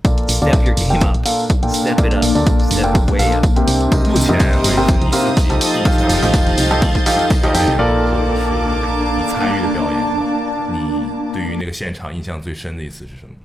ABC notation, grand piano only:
X:1
M:4/4
L:1/16
Q:"Swing 16ths" 1/4=124
K:Bb
V:1 name="Grand piano"
[B,,B,FAd]3 [B,,B,FAd]4 [B,,B,FAg] z2 [B,,B,FAf] z2 [B,,B,FAg]3 | [B,,B,FAd]3 [B,,B,FAd]4 [B,,B,FAg] z2 [B,,B,FAf] z2 [C,CGBg]3 | [C,CGBe]3 [C,CGBe]4 [C,CGBg] z2 [C,CGBf] z2 [F,EGAa]3 | [F,EGAf]3 [F,EGAf]4 [F,EGAa] z2 [F,EGAf] z2 [F,EGAe] [EGAg] z |
[B,FAd]16- | [B,FAd]16 |]